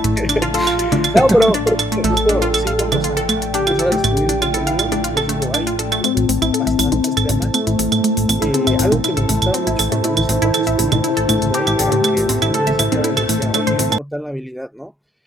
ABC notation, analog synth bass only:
X:1
M:4/4
L:1/16
Q:1/4=120
K:Am
V:1 name="Analog synth bass" clef=bass
A,,,16 | A,,,16 | A,,,16 | z A,,, A,,, A,,, z A,,, A,,, A,,, z A,,, A,,, A,,, z A,,, A,,, A,, |
z A,,, A,,, A,,, z A,,, A,,, A,,, z A,,, A,,, A,,, z A,,, A,,, A,, | z A,,, A,,, A,,, z A,,, A,,, A,,, z A,,, A,,, A,,, z A,,, A,,, A,, | z A,,, A,,, A,,, z A,,, A,,, A,,, z A,,, A,,, A,,, z A,,, A,,, A,, |]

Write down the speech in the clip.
no, pero, sí vamos a empezar a distribuir el contenido. Les digo, hay yo creo que bastantes temas. Eh, algo que me gustaba mucho cuando en ese entonces teníamos Newsbay era que la gente se acercaba y me decía, oye, yo tengo tal habilidad, ¿no?